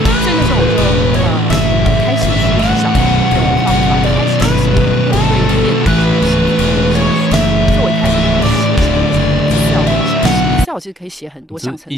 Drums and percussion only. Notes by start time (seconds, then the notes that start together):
0.05 kick, crash
0.42 crash
0.78 crash
1.14 crash
1.50 snare, crash
1.86 kick, crash
2.23 crash
2.59 snare, crash
2.95 kick, crash
3.31 crash
3.67 crash
4.03 crash
4.40 snare, crash
4.77 kick, crash
5.13 crash
5.49 crash
5.86 kick, crash
6.22 crash
6.59 crash
6.95 crash
7.31 snare, crash
7.68 kick, crash
8.05 crash
8.42 snare, crash
8.78 kick, crash
9.14 crash
9.51 crash
9.87 crash
10.23 snare, crash
10.59 kick, crash